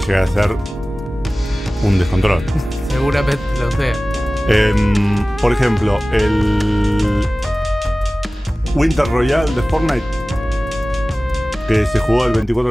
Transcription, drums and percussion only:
0.02 cross-stick, closed hi-hat
0.26 closed hi-hat
0.42 kick, closed hi-hat
0.66 closed hi-hat
1.25 kick, snare, crash
1.66 kick, snare, crash
2.48 kick, closed hi-hat
2.72 closed hi-hat
2.90 snare, closed hi-hat
3.12 kick, snare, closed hi-hat
3.32 finger snap, snare, closed hi-hat
3.56 closed hi-hat
3.71 kick, closed hi-hat
3.94 closed hi-hat
4.14 closed hi-hat
4.37 closed hi-hat
4.52 kick, closed hi-hat
4.77 closed hi-hat
4.95 finger snap, snare, closed hi-hat
5.17 kick, closed hi-hat
5.38 closed hi-hat
5.63 closed hi-hat
5.77 kick, closed hi-hat
6.01 closed hi-hat
6.19 snare, closed hi-hat
6.41 kick, snare, closed hi-hat
6.60 finger snap, snare, closed hi-hat
6.84 closed hi-hat
6.99 closed hi-hat
7.22 kick, closed hi-hat
7.42 closed hi-hat
7.65 closed hi-hat
7.82 closed hi-hat
8.06 closed hi-hat
8.23 finger snap, snare, closed hi-hat
8.45 kick, closed hi-hat
8.66 closed hi-hat
8.91 closed hi-hat
9.05 kick, closed hi-hat
9.29 closed hi-hat
9.47 snare, closed hi-hat
9.69 kick, snare, closed hi-hat
9.89 finger snap, snare, closed hi-hat
10.13 closed hi-hat
10.29 kick, closed hi-hat
10.52 closed hi-hat
10.71 closed hi-hat
10.94 closed hi-hat
11.09 kick, closed hi-hat
11.34 closed hi-hat
11.52 finger snap, snare, closed hi-hat
11.74 kick, closed hi-hat
11.96 closed hi-hat
12.20 closed hi-hat
12.34 kick, closed hi-hat

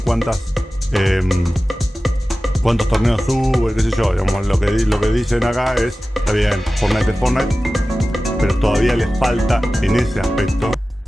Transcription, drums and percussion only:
0.07 kick, shaker
0.21 cross-stick, djembe tone, shaker
0.33 shaker
0.47 shaker
0.57 kick, cross-stick, djembe tone, shaker
0.71 shaker
0.82 shaker
0.95 cross-stick, djembe slap, shaker
1.06 kick, djembe tone, shaker
1.21 shaker
1.31 cross-stick, shaker
1.45 djembe tone, shaker
1.56 kick, shaker
1.70 cross-stick, shaker
1.81 kick, shaker
1.95 djembe tone, shaker
2.05 kick, cross-stick, shaker
2.20 shaker
2.30 djembe slap, djembe tone, shaker
2.44 cross-stick, shaker
2.55 kick, shaker
2.69 djembe slap, shaker
2.79 cross-stick, djembe tone, shaker
2.94 djembe slap, shaker
3.05 kick, shaker
3.18 cross-stick, djembe tone, shaker
3.29 shaker
3.44 shaker
3.54 kick, cross-stick, shaker
3.68 djembe tone, shaker
3.79 kick, shaker
3.93 cross-stick, shaker
4.04 kick, djembe tone, shaker
4.18 shaker
4.28 cross-stick, shaker
4.43 shaker
4.53 kick, djembe tone, shaker
4.67 cross-stick, shaker
4.79 shaker
4.92 djembe slap, djembe tone, shaker
5.03 cross-stick, shaker
5.17 shaker
5.28 shaker
5.42 cross-stick, djembe tone, shaker
5.53 shaker
5.66 djembe slap, shaker
5.77 cross-stick, djembe tone, shaker
5.92 shaker
6.02 shaker
6.16 cross-stick, shaker
6.26 djembe slap, djembe tone, shaker
6.42 shaker
6.51 cross-stick, shaker
6.66 djembe slap, djembe tone, shaker
6.77 shaker
6.91 cross-stick, djembe slap, shaker
7.01 kick, cross-stick, muted conga, high conga, shaker
7.16 shaker
7.26 djembe tone, shaker
7.40 cross-stick, muted conga, shaker
7.50 kick, shaker
7.65 djembe tone, high conga, shaker
7.74 kick, cross-stick, muted conga, high conga, low conga, shaker
7.90 shaker
8.00 kick, low conga, shaker
8.14 cross-stick, muted conga, djembe tone, shaker
8.25 low conga, shaker
8.40 high conga, shaker
8.49 kick, cross-stick, muted conga, djembe tone, shaker
8.65 shaker
8.75 high conga, shaker
8.89 cross-stick, djembe slap, shaker
8.99 kick, muted conga, high conga, djembe tone, shaker
9.14 shaker
9.24 cross-stick, shaker
9.39 muted conga, djembe tone, shaker
9.49 kick, shaker
9.63 cross-stick, high conga, shaker
9.74 kick, muted conga, high conga, low conga, shaker
9.88 high conga, djembe tone, shaker
9.99 kick, cross-stick, shaker
10.13 muted conga, shaker
10.24 djembe slap, djembe tone, shaker
10.38 cross-stick, shaker
10.48 kick, muted conga, shaker
10.62 djembe slap, shaker

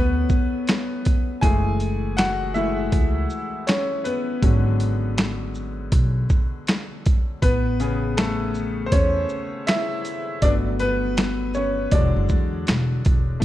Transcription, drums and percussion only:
0.29 kick, shaker
0.67 finger snap, snare, closed hi-hat
1.05 kick, closed hi-hat, shaker
1.43 kick, closed hi-hat
1.80 closed hi-hat, shaker
2.18 finger snap, snare, closed hi-hat
2.55 shaker
2.92 kick, closed hi-hat
3.30 shaker
3.67 finger snap, snare, closed hi-hat
4.05 closed hi-hat, shaker
4.43 kick, closed hi-hat
4.80 closed hi-hat, shaker
5.18 finger snap, snare, closed hi-hat
5.54 shaker
5.92 kick, closed hi-hat
6.29 kick, shaker
6.67 finger snap, snare, closed hi-hat
7.06 kick, closed hi-hat, shaker
7.42 kick, closed hi-hat
7.80 closed hi-hat, shaker
8.17 finger snap, snare, closed hi-hat
8.54 shaker
8.92 kick, closed hi-hat
9.29 shaker
9.67 finger snap, snare, closed hi-hat
10.05 closed hi-hat, shaker
10.42 kick, closed hi-hat
10.79 closed hi-hat, shaker
11.17 finger snap, snare, closed hi-hat
11.54 shaker
11.91 kick, closed hi-hat
12.29 kick, shaker
12.67 finger snap, snare, closed hi-hat
13.05 kick, closed hi-hat, shaker

